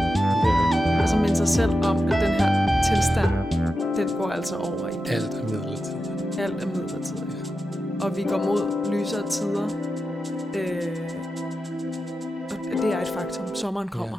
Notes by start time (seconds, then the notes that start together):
Already playing: D3 G3 B3 D4 E4 G4 D5 G5
0.02 cabasa
0.14 G2 A5, open hi-hat, cabasa
0.30 cabasa
0.42 E2 B5, kick, cabasa
0.58 cabasa
0.69 B3 D4 E4 G4 D5 G5, open hi-hat, cabasa
0.85 E2, cabasa
0.99 kick, cross-stick, cabasa
1.27 open hi-hat, cabasa
1.42 cabasa
1.53 A3 B3 D4 E4 G4 D5, kick, cabasa
1.70 cabasa
1.83 cross-stick, open hi-hat, cabasa
1.98 cabasa
2.11 E5, kick, cross-stick, cabasa
2.26 cabasa
2.39 G2 G5, open hi-hat, cabasa
2.54 cabasa
2.67 E1 G5, kick, cabasa
2.82 cabasa
2.95 open hi-hat, cabasa
3.10 cabasa
3.23 G2, kick, cross-stick, cabasa
3.51 E2, open hi-hat, cabasa
3.66 cabasa
3.76 D3 F3 G3 C4 D4 F4 G4 E5, cabasa
3.81 C5 E5
3.94 cabasa
4.08 cabasa
4.22 cabasa
4.36 cabasa
4.50 cabasa
4.64 cabasa
4.78 cabasa
4.92 cabasa
5.06 cabasa
5.20 cabasa
5.34 cabasa
5.48 cabasa
5.76 cabasa
5.90 cabasa
6.04 cabasa
6.18 cabasa
6.32 cabasa
6.46 cabasa
6.60 cabasa
6.75 cabasa
6.88 cabasa
7.03 cabasa
7.17 cabasa
7.31 cabasa
7.45 cabasa
7.59 cabasa
7.73 cabasa
8.01 cabasa
8.15 cabasa
8.25 E3 D4 G4 B4 B5, cabasa
8.29 C5 E5
8.43 cabasa
8.57 cabasa
8.71 cabasa
8.85 cabasa
8.99 cabasa
9.13 cabasa
9.27 cabasa
9.41 cabasa
9.55 cabasa
9.69 cabasa
9.83 cabasa
9.97 cabasa
10.25 cabasa
10.39 cabasa
10.52 E4, cabasa
10.67 cabasa
10.81 cabasa
10.95 cabasa
11.09 cabasa
11.23 cabasa
11.37 cabasa
11.51 cabasa
11.65 cabasa
11.79 cabasa
11.93 cabasa
12.07 cabasa
12.21 cabasa
12.49 cabasa
12.63 cabasa
12.73 A3 C4 G4 A4, cabasa
12.77 B4 E5
12.91 cabasa
13.05 cabasa
13.19 cabasa
13.33 cabasa
13.47 cabasa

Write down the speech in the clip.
det er rigtigt. Altså minde sig selv om, at den her tilstand, ja. den går altså over igen. Alt er midlertidigt. Alt er midlertidigt. Ja. Og vi går mod lysere tider. Øh, og det er et faktum. Sommeren kommer.